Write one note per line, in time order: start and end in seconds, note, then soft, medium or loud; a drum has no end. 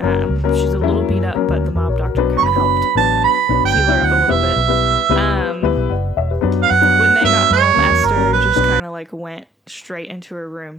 0.02 0.22 F#1 medium
0.02 0.31 F#3 medium
0.02 0.31 A#3 medium
0.02 0.31 C#4 medium
0.02 0.32 A#4 medium
0.29 0.82 C#2 medium
0.44 0.72 F#3 medium
0.44 0.72 A#3 medium
0.44 0.72 C#4 medium
0.44 0.72 A#4 medium
0.81 1.02 E2 medium
0.81 1.20 F#3 medium
0.81 0.88 A3 medium
0.81 1.21 C#4 medium
0.81 1.21 E4 loud
0.89 1.24 A#3 medium
1.09 1.29 F#2 medium
1.34 1.64 F#3 medium
1.34 1.64 A#3 medium
1.34 1.64 C#4 medium
1.34 1.62 A#4 medium
1.34 muted fingered electric bass stroke soft
1.49 1.68 D2 medium
1.75 1.85 E2 medium
1.75 1.89 F#4 medium
1.75 1.88 A#4 medium
1.88 2.08 A#1 medium
1.88 2.02 A#4 medium
1.88 2.02 C#5 medium
2.05 2.29 F#4 soft
2.05 2.29 A#4 medium
2.15 2.35 B1 medium
2.15 2.45 F#3 medium
2.15 2.45 B3 medium
2.15 2.45 D4 medium
2.15 2.46 B4 medium
2.38 2.46 C#6 medium
2.42 2.81 F#1 medium
2.42 2.97 B5 loud
2.55 2.84 F#3 medium
2.55 2.85 B3 medium
2.55 2.85 D4 medium
2.55 2.85 B4 medium
2.95 3.25 A1 medium
2.95 3.34 F#3 medium
2.95 3.34 B3 medium
2.95 3.34 D4 medium
2.95 3.35 B4 medium
2.95 3.21 A5 medium
3.24 3.61 B5 medium
3.49 3.59 B1 medium
3.49 3.78 F#3 medium
3.49 3.78 B3 medium
3.49 3.78 D4 medium
3.49 3.78 B4 medium
3.63 3.72 G1 medium
3.63 4.07 G5 medium
3.76 3.96 C#2 medium
3.87 4.17 F#3 medium
3.87 4.17 B3 medium
3.87 4.17 D4 medium
3.87 4.18 E4 medium
4.02 4.22 D2 medium
4.02 4.32 F#5 medium
4.28 4.49 E1 medium
4.28 4.57 G3 medium
4.28 4.58 B3 medium
4.28 4.58 E4 medium
4.28 4.58 B4 medium
4.28 5.37 E5 medium
4.56 4.95 B1 medium
4.68 4.97 G3 medium
4.68 4.97 B3 medium
4.68 4.98 E4 medium
4.68 4.98 B4 medium
5.09 5.39 C#2 medium
5.09 5.48 G3 medium
5.09 5.48 B3 medium
5.09 5.48 E4 medium
5.09 5.48 B4 loud
5.62 5.73 D2 medium
5.62 5.91 G3 medium
5.62 5.91 B3 medium
5.62 5.92 E4 medium
5.62 5.90 B4 loud
5.76 5.86 B1 medium
5.90 6.10 F#1 medium
5.90 6.16 D5 medium
5.90 6.15 F#5 medium
6.17 6.36 E1 medium
6.17 6.30 C#5 medium
6.17 6.29 E5 medium
6.31 6.56 G4 medium
6.31 6.41 B4 medium
6.41 6.63 F#2 medium
6.41 6.71 F#3 medium
6.41 6.71 B3 medium
6.41 6.71 D4 medium
6.41 6.72 B4 medium
6.63 6.72 F5 medium
6.70 7.09 F#2 medium
6.70 7.24 F#5 loud
6.81 7.11 F#3 medium
6.81 7.11 B3 medium
6.81 7.11 D4 medium
6.81 7.12 B4 medium
7.21 7.43 G2 medium
7.21 7.49 F#3 medium
7.21 7.49 B3 medium
7.21 7.49 D4 medium
7.21 7.50 B4 medium
7.25 7.49 E5 loud
7.50 7.70 F#2 medium
7.50 8.07 C#5 medium
7.74 7.86 D2 medium
7.74 8.04 F#3 medium
7.74 8.04 A#3 medium
7.74 8.05 C#4 medium
7.74 8.05 A#4 medium
7.91 8.00 E2 medium
8.03 8.30 G1 medium
8.03 8.31 A#4 medium
8.15 8.45 F#3 medium
8.15 8.45 A#3 medium
8.15 8.45 C#4 medium
8.15 8.45 A#4 medium
8.30 8.50 A#1 medium
8.30 8.80 B4 medium
8.55 8.80 B1 medium
8.55 8.80 F#3 medium
8.55 8.80 B3 medium
8.55 8.80 D4 medium
8.55 8.80 B4 medium